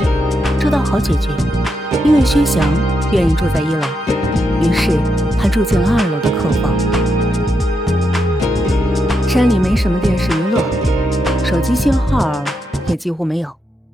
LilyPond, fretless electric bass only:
\new Staff \with { instrumentName = "Fretless electric bass" } { \clef bass \time 4/4 \key c \minor \tempo 4 = 111 c,8. c,4 c,16 r8 bes,,16 bes,,16 r4 | c,8. c,4 c,16 r16 g,,16 r4. | bes,,8. bes,,4 bes,,16 r8 aes,,16 aes,,16 r4 | bes,,8. bes,,4 bes,,16 r8 f,4 bes,,8 |
c,8. c,4 c,16 r8 bes,,16 bes,,16 r4 | c,8. c,4 c,16 r16 g,,16 r4. | }